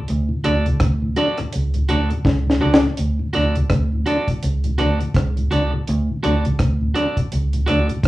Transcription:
0.08 D2, closed hi-hat
0.29 D2 A2
0.44 D2 F#3 A3 D4 F#4 A4 D5, closed hi-hat
0.66 C#2 D2 A2, closed hi-hat
0.80 D2, kick, cross-stick, closed hi-hat
1.02 D2 A2
1.16 F#3 A3 D4 F#4 A4 D5, closed hi-hat
1.38 D2 A2, cross-stick, closed hi-hat
1.53 C#2, closed hi-hat
1.74 D2 A2, closed hi-hat
1.89 D2 F#3 A3 D4 F#4 A4 D5, closed hi-hat
2.10 D2 A2, muted clean electric guitar stroke, closed hi-hat
2.25 C#2, kick, snare
2.47 D2 A2, snare
2.61 C#2 F#3 A3 D4 F#4 A4 D5
2.74 snare
2.83 D2 A2
2.97 D2, closed hi-hat
3.19 D2 A2
3.33 D2 F#3 A3 D4 F#4 A4 D5, closed hi-hat
3.55 C#2 D2 A2, closed hi-hat
3.70 D2, kick, cross-stick, closed hi-hat
3.92 D2 A2
4.06 F#3 A3 D4 F#4 A4 D5, closed hi-hat
4.28 D2 A2, kick, closed hi-hat
4.43 C#2, closed hi-hat
4.64 D2 A2, closed hi-hat
4.78 D2 F#3 A3 D4 F#4 A4 D5, cross-stick, closed hi-hat
5.00 D2 A2, muted clean electric guitar stroke, closed hi-hat
5.14 C#2, kick, cross-stick, closed hi-hat
5.36 D2 A2, closed hi-hat
5.51 C#2 F#3 A3 D4 F#4 A4 D5, closed hi-hat
5.73 D2 A2, muted clean electric guitar stroke
5.87 D2, closed hi-hat
6.09 D2 A2
6.23 D2 F#3 A3 D4 F#4 A4 D5, closed hi-hat
6.45 C#2 D2 A2, closed hi-hat
6.59 D2, kick, cross-stick, closed hi-hat
6.81 D2 A2
6.94 F#3 A3 D4 F#4 A4 D5, closed hi-hat
7.17 D2 A2, kick, closed hi-hat
7.32 C#2, closed hi-hat
7.53 D2 A2, closed hi-hat
7.66 D2 F#3 A3 D4 F#4 A4 D5, cross-stick, closed hi-hat
7.88 D2 A2, muted clean electric guitar stroke, closed hi-hat
8.03 C#2, kick, closed hi-hat

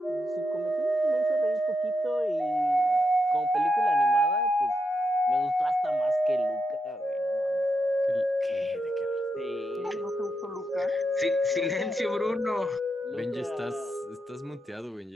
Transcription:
0.04 D#5
2.40 F#5
3.54 G#5
4.68 F#5
5.85 D#5
7.00 C#5
8.75 A#4
9.35 G#4
10.70 C#5
11.97 B4
13.32 G#4

